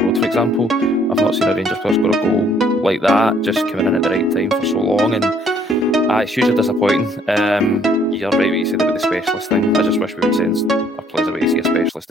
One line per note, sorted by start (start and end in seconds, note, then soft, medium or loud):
0.00 0.20 A#3 medium
0.00 0.20 C#4 medium
0.00 0.21 E4 medium
0.00 0.21 F#4 medium
0.22 0.31 E4 medium
0.22 0.31 E5 medium
0.34 0.63 A#3 medium
0.34 0.64 C#4 medium
0.34 0.64 E4 medium
0.34 0.64 G#4 medium
0.70 1.04 C#4 medium
0.70 1.04 C#5 medium
0.82 1.41 A#3 medium
0.82 1.41 C#4 medium
0.82 1.41 E4 medium
0.82 1.41 F#4 medium
1.18 1.26 D#4 medium
1.18 1.26 D#5 medium
1.41 1.50 E4 medium
1.41 1.50 E5 medium
1.65 1.74 F#4 medium
1.65 1.74 F#5 medium
1.89 2.11 A3 medium
1.89 2.11 C#4 medium
1.89 2.11 E4 medium
1.89 2.11 G#4 loud
2.13 2.22 D#4 medium
2.13 2.21 D#5 medium
2.25 2.76 A3 medium
2.25 2.76 C#4 medium
2.25 2.76 E4 medium
2.25 2.76 G#4 medium
2.61 2.95 B3 medium
2.61 2.94 B4 medium
3.08 3.52 A3 medium
3.08 3.52 C#4 medium
3.08 3.17 C#4 medium
3.08 3.52 E4 medium
3.08 3.52 G#4 medium
3.08 3.16 C#5 medium
3.56 3.65 D#4 medium
3.56 3.64 D#5 medium
3.79 4.01 B3 medium
3.79 4.02 C#4 medium
3.79 4.02 E4 medium
3.79 4.02 G#4 medium
4.03 4.12 E4 medium
4.03 4.12 E5 medium
4.15 4.44 B3 medium
4.15 4.45 C#4 medium
4.15 4.45 E4 medium
4.15 4.45 G#4 medium
4.51 4.85 C#4 medium
4.51 4.85 C#5 medium
4.63 5.21 B3 medium
4.63 5.22 C#4 medium
4.63 5.22 E4 medium
4.63 5.22 G#4 medium
4.99 5.07 D#4 medium
4.99 5.07 D#5 medium
5.22 5.31 E4 medium
5.22 5.31 E5 medium
5.46 5.55 F#4 medium
5.46 5.55 F#5 medium
5.70 5.77 B3 medium
5.70 5.77 D#4 medium
5.70 5.77 F#4 medium
5.70 5.77 G#4 medium
5.82 6.18 B3 medium
5.82 6.19 D#4 medium
5.82 6.19 F#4 medium
5.82 6.19 G#4 medium
5.94 6.03 D#4 medium
5.94 6.02 D#5 medium
6.41 7.00 B3 medium
6.41 6.75 B3 medium
6.41 7.00 D#4 medium
6.41 7.00 F#4 medium
6.41 7.00 G#4 medium
6.41 6.75 B4 medium
6.89 6.98 C#4 medium
6.89 6.97 C#5 medium
7.37 7.45 D#4 medium
7.37 7.45 D#5 medium
7.60 7.75 A#3 medium
7.60 7.75 C#4 medium
7.60 7.75 E4 medium
7.60 7.75 F#4 medium
7.84 8.14 A#3 medium
7.84 8.14 C#4 medium
7.84 8.14 E4 medium
7.84 7.93 E4 medium
7.84 8.14 G#4 medium
7.84 7.92 E5 medium
8.32 8.91 A#3 medium
8.32 8.91 C#4 medium
8.32 8.66 C#4 medium
8.32 8.91 E4 medium
8.32 8.91 G#4 medium
8.32 8.65 C#5 medium
8.80 8.88 D#4 medium
8.80 8.88 D#5 medium
9.03 9.12 E4 medium
9.03 9.11 E5 medium
9.27 9.36 F#4 medium
9.27 9.35 F#5 medium
9.51 9.58 A3 medium
9.51 9.58 C#4 medium
9.51 9.58 E4 medium
9.51 9.59 G#4 medium
9.62 9.99 A3 medium
9.62 9.99 C#4 medium
9.62 9.99 E4 medium
9.62 10.00 G#4 medium
9.75 9.83 D#4 medium
9.75 9.83 D#5 medium
10.22 10.81 A3 medium
10.22 10.56 B3 medium
10.22 10.81 C#4 medium
10.22 10.81 E4 medium
10.22 10.81 G#4 medium
10.22 10.56 B4 medium
10.70 10.79 C#4 medium
10.70 10.78 C#5 medium
11.17 11.26 D#4 medium
11.17 11.26 D#5 medium
11.41 11.56 B3 medium
11.41 11.56 C#4 medium
11.41 11.56 E4 medium
11.41 11.56 G#4 loud
11.65 11.89 B3 medium
11.65 11.89 C#4 medium
11.65 11.89 E4 medium
11.65 11.74 E4 medium
11.65 11.89 G#4 medium
11.65 11.73 E5 medium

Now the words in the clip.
Road, for example. I've not seen a Rangers player score a goal like that, just coming in at the right time for so long. And uh, it's hugely disappointing. Um, you're right what you said about the specialist thing. I just wish we would send our players away to see a specialist